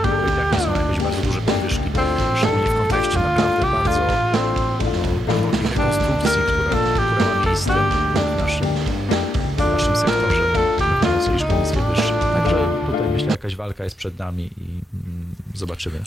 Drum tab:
RD |x-x-x-x-x-x-x-x-|x-x-x-x-x-x-x-x-|x-x-x-x-x-x-----|x-x-x-x-x-x-x-x-|
HH |----------------|----------------|----------------|----------------|
SD |----o----o--o---|--o-o-------o---|--o-o----o--o-oo|--o-o----o--o---|
BD |o-o---o---o---o-|o-o---o-o-o---o-|o-o---o-o-o-----|o-o---o-o-o---o-|

RD |x-x-x-x-x-x-x-x-|x-x-x-x-x-x-x-x-|x-x-x-x---------|
HH |--------------o-|p---------------|----------------|
SD |--o-o----o--o---|----o-------o---|----o----------o|
BD |o-o---o---o---o-|o-o---o-o-o---o-|o-o---o-o-------|